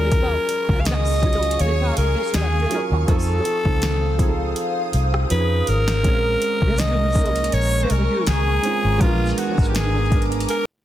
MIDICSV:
0, 0, Header, 1, 6, 480
1, 0, Start_track
1, 0, Key_signature, -5, "minor"
1, 0, Tempo, 740741
1, 76, Time_signature, 4, 2, 24, 8
1, 6905, End_track
2, 0, Start_track
2, 0, Title_t, "Ambient pad"
2, 0, Program_c, 0, 92
2, 0, Note_on_c, 0, 68, 85
2, 0, Note_on_c, 0, 77, 73
2, 0, Note_on_c, 0, 80, 77
2, 0, Note_on_c, 0, 85, 89
2, 1974, Note_off_c, 0, 77, 0
2, 1974, Note_off_c, 0, 80, 0
2, 1974, Note_off_c, 0, 85, 0
2, 1975, Note_off_c, 0, 68, 0
2, 1998, Note_on_c, 0, 77, 74
2, 1999, Note_on_c, 0, 72, 79
2, 1999, Note_on_c, 0, 87, 86
2, 3423, Note_off_c, 0, 72, 0
2, 3898, Note_off_c, 0, 77, 0
2, 3898, Note_off_c, 0, 87, 0
2, 3916, Note_on_c, 0, 70, 78
2, 3916, Note_on_c, 0, 85, 86
2, 3917, Note_on_c, 0, 80, 74
2, 3917, Note_on_c, 0, 82, 76
2, 5817, Note_off_c, 0, 70, 0
2, 5817, Note_off_c, 0, 85, 0
2, 5836, Note_on_c, 0, 86, 85
2, 5837, Note_on_c, 0, 59, 78
2, 6905, Note_off_c, 0, 59, 0
2, 6905, Note_off_c, 0, 80, 0
2, 6905, Note_off_c, 0, 82, 0
2, 6905, Note_off_c, 0, 86, 0
2, 6905, End_track
3, 0, Start_track
3, 0, Title_t, "Alto saxophone"
3, 0, Program_c, 1, 65
3, 0, Note_on_c, 1, 70, 113
3, 521, Note_on_c, 1, 77, 69
3, 531, Note_off_c, 1, 70, 0
3, 561, Note_on_c, 1, 75, 107
3, 571, Note_off_c, 1, 77, 0
3, 1042, Note_on_c, 1, 73, 108
3, 1051, Note_off_c, 1, 75, 0
3, 1277, Note_off_c, 1, 73, 0
3, 1281, Note_on_c, 1, 70, 92
3, 1523, Note_on_c, 1, 68, 92
3, 1532, Note_off_c, 1, 70, 0
3, 1830, Note_off_c, 1, 68, 0
3, 2003, Note_on_c, 1, 69, 102
3, 2934, Note_off_c, 1, 69, 0
3, 3442, Note_on_c, 1, 71, 98
3, 3684, Note_on_c, 1, 70, 108
3, 3693, Note_off_c, 1, 71, 0
3, 4405, Note_on_c, 1, 75, 117
3, 4414, Note_off_c, 1, 70, 0
3, 4883, Note_on_c, 1, 73, 109
3, 4893, Note_off_c, 1, 75, 0
3, 5079, Note_on_c, 1, 72, 75
3, 5088, Note_off_c, 1, 73, 0
3, 5125, Note_on_c, 1, 70, 99
3, 5134, Note_off_c, 1, 72, 0
3, 5314, Note_off_c, 1, 70, 0
3, 5318, Note_on_c, 1, 70, 74
3, 5364, Note_on_c, 1, 68, 106
3, 5373, Note_off_c, 1, 70, 0
3, 5843, Note_on_c, 1, 65, 104
3, 5852, Note_off_c, 1, 68, 0
3, 6039, Note_off_c, 1, 65, 0
3, 6039, Note_on_c, 1, 65, 70
3, 6085, Note_on_c, 1, 66, 93
3, 6094, Note_off_c, 1, 65, 0
3, 6279, Note_off_c, 1, 66, 0
3, 6282, Note_on_c, 1, 67, 68
3, 6327, Note_on_c, 1, 68, 96
3, 6337, Note_off_c, 1, 67, 0
3, 6632, Note_off_c, 1, 68, 0
3, 6805, Note_on_c, 1, 70, 105
3, 6905, Note_off_c, 1, 70, 0
3, 6905, End_track
4, 0, Start_track
4, 0, Title_t, "Felt piano"
4, 0, Program_c, 2, 0
4, 0, Control_c, 2, 64, 127
4, 0, Note_on_c, 2, 54, 79
4, 0, Note_on_c, 2, 61, 79
4, 0, Note_on_c, 2, 65, 78
4, 0, Note_on_c, 2, 68, 95
4, 715, Note_off_c, 2, 54, 0
4, 720, Note_off_c, 2, 61, 0
4, 725, Note_off_c, 2, 65, 0
4, 731, Note_off_c, 2, 68, 0
4, 786, Note_on_c, 2, 54, 75
4, 796, Note_on_c, 2, 61, 71
4, 806, Note_on_c, 2, 65, 74
4, 817, Note_on_c, 2, 68, 87
4, 1675, Note_off_c, 2, 54, 0
4, 1681, Note_off_c, 2, 61, 0
4, 1686, Note_off_c, 2, 65, 0
4, 1691, Note_off_c, 2, 68, 0
4, 1747, Note_on_c, 2, 54, 74
4, 1758, Note_on_c, 2, 61, 69
4, 1768, Note_on_c, 2, 65, 68
4, 1778, Note_on_c, 2, 70, 88
4, 1973, Note_off_c, 2, 54, 0
4, 1978, Note_off_c, 2, 61, 0
4, 1983, Note_off_c, 2, 65, 0
4, 1987, Note_on_c, 2, 53, 98
4, 1988, Note_off_c, 2, 70, 0
4, 1998, Note_on_c, 2, 60, 90
4, 2004, Control_c, 2, 64, 0
4, 2008, Note_on_c, 2, 63, 90
4, 2018, Note_on_c, 2, 69, 108
4, 2133, Control_c, 2, 64, 127
4, 2328, Note_off_c, 2, 53, 0
4, 2333, Note_off_c, 2, 60, 0
4, 2338, Note_off_c, 2, 63, 0
4, 2344, Note_off_c, 2, 69, 0
4, 2357, Note_on_c, 2, 53, 74
4, 2368, Note_on_c, 2, 60, 70
4, 2378, Note_on_c, 2, 63, 73
4, 2389, Note_on_c, 2, 65, 85
4, 2684, Note_off_c, 2, 53, 0
4, 2689, Note_off_c, 2, 60, 0
4, 2694, Note_off_c, 2, 63, 0
4, 2699, Note_off_c, 2, 65, 0
4, 2707, Note_on_c, 2, 53, 85
4, 2718, Note_on_c, 2, 60, 76
4, 2728, Note_on_c, 2, 63, 78
4, 2738, Note_on_c, 2, 68, 79
4, 2773, Note_off_c, 2, 68, 0
4, 2781, Note_on_c, 2, 69, 95
4, 3418, Note_off_c, 2, 53, 0
4, 3428, Note_on_c, 2, 53, 78
4, 3437, Note_off_c, 2, 60, 0
4, 3438, Note_on_c, 2, 61, 67
4, 3439, Note_off_c, 2, 63, 0
4, 3444, Control_c, 2, 64, 0
4, 3449, Note_on_c, 2, 63, 69
4, 3459, Note_on_c, 2, 68, 68
4, 3468, Note_off_c, 2, 69, 0
4, 3492, Note_off_c, 2, 68, 0
4, 3501, Note_on_c, 2, 68, 81
4, 3559, Control_c, 2, 64, 127
4, 3874, Note_off_c, 2, 53, 0
4, 3879, Note_off_c, 2, 61, 0
4, 3885, Note_off_c, 2, 63, 0
4, 3906, Note_on_c, 2, 56, 97
4, 3911, Note_off_c, 2, 68, 0
4, 3917, Note_on_c, 2, 60, 88
4, 3924, Control_c, 2, 64, 0
4, 3927, Note_on_c, 2, 61, 92
4, 3938, Note_on_c, 2, 68, 85
4, 3973, Note_off_c, 2, 68, 0
4, 3980, Note_on_c, 2, 70, 108
4, 4041, Control_c, 2, 64, 127
4, 4574, Note_off_c, 2, 56, 0
4, 4580, Note_off_c, 2, 60, 0
4, 4585, Note_off_c, 2, 61, 0
4, 4611, Note_off_c, 2, 70, 0
4, 4627, Note_on_c, 2, 56, 77
4, 4637, Note_on_c, 2, 58, 72
4, 4648, Note_on_c, 2, 61, 66
4, 4658, Note_on_c, 2, 70, 85
4, 5516, Note_off_c, 2, 56, 0
4, 5521, Note_off_c, 2, 58, 0
4, 5526, Note_off_c, 2, 61, 0
4, 5531, Note_off_c, 2, 70, 0
4, 5587, Note_on_c, 2, 56, 80
4, 5597, Note_on_c, 2, 60, 66
4, 5608, Note_on_c, 2, 61, 71
4, 5617, Note_on_c, 2, 65, 84
4, 5813, Note_off_c, 2, 56, 0
4, 5818, Note_off_c, 2, 60, 0
4, 5823, Note_off_c, 2, 61, 0
4, 5824, Note_on_c, 2, 56, 103
4, 5828, Note_off_c, 2, 65, 0
4, 5836, Note_on_c, 2, 59, 89
4, 5845, Control_c, 2, 64, 0
4, 5846, Note_on_c, 2, 62, 96
4, 5856, Note_on_c, 2, 70, 102
4, 5960, Control_c, 2, 64, 127
4, 6167, Note_off_c, 2, 56, 0
4, 6172, Note_off_c, 2, 59, 0
4, 6177, Note_off_c, 2, 62, 0
4, 6182, Note_off_c, 2, 70, 0
4, 6195, Note_on_c, 2, 56, 78
4, 6205, Note_on_c, 2, 59, 67
4, 6215, Note_on_c, 2, 62, 68
4, 6226, Note_on_c, 2, 70, 84
4, 6522, Note_off_c, 2, 56, 0
4, 6528, Note_off_c, 2, 59, 0
4, 6533, Note_off_c, 2, 62, 0
4, 6538, Note_off_c, 2, 70, 0
4, 6546, Note_on_c, 2, 56, 72
4, 6556, Note_on_c, 2, 59, 66
4, 6567, Note_on_c, 2, 62, 65
4, 6577, Note_on_c, 2, 70, 79
4, 6905, Note_off_c, 2, 56, 0
4, 6905, Note_off_c, 2, 59, 0
4, 6905, Note_off_c, 2, 62, 0
4, 6905, Note_off_c, 2, 70, 0
4, 6905, End_track
5, 0, Start_track
5, 0, Title_t, "Fingered electric bass"
5, 0, Program_c, 3, 33
5, 0, Note_on_c, 3, 39, 100
5, 229, Note_off_c, 3, 39, 0
5, 449, Note_on_c, 3, 37, 94
5, 1012, Note_off_c, 3, 37, 0
5, 1038, Note_on_c, 3, 39, 99
5, 1233, Note_off_c, 3, 39, 0
5, 1280, Note_on_c, 3, 37, 93
5, 1384, Note_off_c, 3, 37, 0
5, 1519, Note_on_c, 3, 39, 103
5, 1714, Note_off_c, 3, 39, 0
5, 1888, Note_on_c, 3, 39, 91
5, 1977, Note_off_c, 3, 39, 0
5, 1999, Note_on_c, 3, 41, 111
5, 2193, Note_off_c, 3, 41, 0
5, 2369, Note_on_c, 3, 37, 89
5, 2932, Note_off_c, 3, 37, 0
5, 3201, Note_on_c, 3, 36, 88
5, 3395, Note_off_c, 3, 36, 0
5, 3441, Note_on_c, 3, 41, 108
5, 3635, Note_off_c, 3, 41, 0
5, 3681, Note_on_c, 3, 32, 88
5, 3919, Note_off_c, 3, 32, 0
5, 3919, Note_on_c, 3, 34, 113
5, 4114, Note_off_c, 3, 34, 0
5, 4290, Note_on_c, 3, 36, 90
5, 4852, Note_off_c, 3, 36, 0
5, 4881, Note_on_c, 3, 34, 98
5, 5075, Note_off_c, 3, 34, 0
5, 5121, Note_on_c, 3, 36, 85
5, 5225, Note_off_c, 3, 36, 0
5, 5361, Note_on_c, 3, 37, 103
5, 5555, Note_off_c, 3, 37, 0
5, 5730, Note_on_c, 3, 32, 84
5, 5819, Note_off_c, 3, 32, 0
5, 5839, Note_on_c, 3, 34, 114
5, 6033, Note_off_c, 3, 34, 0
5, 6210, Note_on_c, 3, 32, 98
5, 6772, Note_off_c, 3, 32, 0
5, 6905, End_track
6, 0, Start_track
6, 0, Title_t, "Drums"
6, 75, Note_on_c, 9, 42, 66
6, 76, Note_on_c, 9, 36, 115
6, 140, Note_off_c, 9, 36, 0
6, 140, Note_off_c, 9, 42, 0
6, 316, Note_on_c, 9, 42, 68
6, 381, Note_off_c, 9, 42, 0
6, 447, Note_on_c, 9, 36, 93
6, 512, Note_off_c, 9, 36, 0
6, 553, Note_on_c, 9, 42, 80
6, 560, Note_on_c, 9, 38, 119
6, 618, Note_off_c, 9, 42, 0
6, 625, Note_off_c, 9, 38, 0
6, 794, Note_on_c, 9, 36, 93
6, 795, Note_on_c, 9, 42, 40
6, 859, Note_off_c, 9, 36, 0
6, 860, Note_off_c, 9, 42, 0
6, 860, Note_on_c, 9, 42, 49
6, 924, Note_off_c, 9, 42, 0
6, 924, Note_on_c, 9, 42, 57
6, 979, Note_off_c, 9, 42, 0
6, 979, Note_on_c, 9, 42, 63
6, 1033, Note_off_c, 9, 42, 0
6, 1033, Note_on_c, 9, 42, 72
6, 1098, Note_off_c, 9, 42, 0
6, 1275, Note_on_c, 9, 42, 68
6, 1340, Note_off_c, 9, 42, 0
6, 1515, Note_on_c, 9, 42, 73
6, 1518, Note_on_c, 9, 38, 101
6, 1579, Note_off_c, 9, 42, 0
6, 1583, Note_off_c, 9, 38, 0
6, 1754, Note_on_c, 9, 42, 68
6, 1819, Note_off_c, 9, 42, 0
6, 1996, Note_on_c, 9, 42, 62
6, 1997, Note_on_c, 9, 36, 105
6, 2061, Note_off_c, 9, 36, 0
6, 2061, Note_off_c, 9, 42, 0
6, 2237, Note_on_c, 9, 42, 66
6, 2301, Note_off_c, 9, 42, 0
6, 2368, Note_on_c, 9, 36, 92
6, 2432, Note_off_c, 9, 36, 0
6, 2474, Note_on_c, 9, 42, 80
6, 2481, Note_on_c, 9, 38, 113
6, 2539, Note_off_c, 9, 42, 0
6, 2546, Note_off_c, 9, 38, 0
6, 2715, Note_on_c, 9, 36, 98
6, 2716, Note_on_c, 9, 42, 63
6, 2780, Note_off_c, 9, 36, 0
6, 2781, Note_off_c, 9, 42, 0
6, 2955, Note_on_c, 9, 42, 72
6, 3020, Note_off_c, 9, 42, 0
6, 3196, Note_on_c, 9, 42, 67
6, 3261, Note_off_c, 9, 42, 0
6, 3330, Note_on_c, 9, 37, 87
6, 3395, Note_off_c, 9, 37, 0
6, 3436, Note_on_c, 9, 42, 79
6, 3500, Note_off_c, 9, 42, 0
6, 3675, Note_on_c, 9, 42, 68
6, 3740, Note_off_c, 9, 42, 0
6, 3809, Note_on_c, 9, 38, 92
6, 3873, Note_off_c, 9, 38, 0
6, 3916, Note_on_c, 9, 42, 66
6, 3917, Note_on_c, 9, 36, 109
6, 3981, Note_off_c, 9, 42, 0
6, 3982, Note_off_c, 9, 36, 0
6, 4158, Note_on_c, 9, 42, 67
6, 4223, Note_off_c, 9, 42, 0
6, 4288, Note_on_c, 9, 36, 99
6, 4353, Note_off_c, 9, 36, 0
6, 4396, Note_on_c, 9, 42, 80
6, 4403, Note_on_c, 9, 38, 118
6, 4461, Note_off_c, 9, 42, 0
6, 4468, Note_off_c, 9, 38, 0
6, 4636, Note_on_c, 9, 36, 99
6, 4637, Note_on_c, 9, 42, 38
6, 4700, Note_off_c, 9, 36, 0
6, 4702, Note_off_c, 9, 42, 0
6, 4702, Note_on_c, 9, 42, 45
6, 4766, Note_off_c, 9, 42, 0
6, 4767, Note_on_c, 9, 42, 58
6, 4822, Note_off_c, 9, 42, 0
6, 4822, Note_on_c, 9, 42, 66
6, 4875, Note_off_c, 9, 42, 0
6, 4875, Note_on_c, 9, 42, 73
6, 4940, Note_off_c, 9, 42, 0
6, 5118, Note_on_c, 9, 42, 66
6, 5183, Note_off_c, 9, 42, 0
6, 5356, Note_on_c, 9, 42, 74
6, 5360, Note_on_c, 9, 38, 97
6, 5421, Note_off_c, 9, 42, 0
6, 5425, Note_off_c, 9, 38, 0
6, 5596, Note_on_c, 9, 42, 69
6, 5660, Note_off_c, 9, 42, 0
6, 5837, Note_on_c, 9, 36, 107
6, 5837, Note_on_c, 9, 42, 69
6, 5901, Note_off_c, 9, 36, 0
6, 5902, Note_off_c, 9, 42, 0
6, 6077, Note_on_c, 9, 42, 69
6, 6142, Note_off_c, 9, 42, 0
6, 6208, Note_on_c, 9, 36, 104
6, 6273, Note_off_c, 9, 36, 0
6, 6316, Note_on_c, 9, 42, 76
6, 6323, Note_on_c, 9, 38, 111
6, 6381, Note_off_c, 9, 42, 0
6, 6388, Note_off_c, 9, 38, 0
6, 6555, Note_on_c, 9, 36, 100
6, 6556, Note_on_c, 9, 42, 38
6, 6620, Note_off_c, 9, 36, 0
6, 6621, Note_off_c, 9, 42, 0
6, 6622, Note_on_c, 9, 42, 48
6, 6686, Note_off_c, 9, 42, 0
6, 6686, Note_on_c, 9, 42, 58
6, 6742, Note_off_c, 9, 42, 0
6, 6742, Note_on_c, 9, 42, 66
6, 6795, Note_off_c, 9, 42, 0
6, 6795, Note_on_c, 9, 42, 72
6, 6860, Note_off_c, 9, 42, 0
6, 6905, End_track
0, 0, End_of_file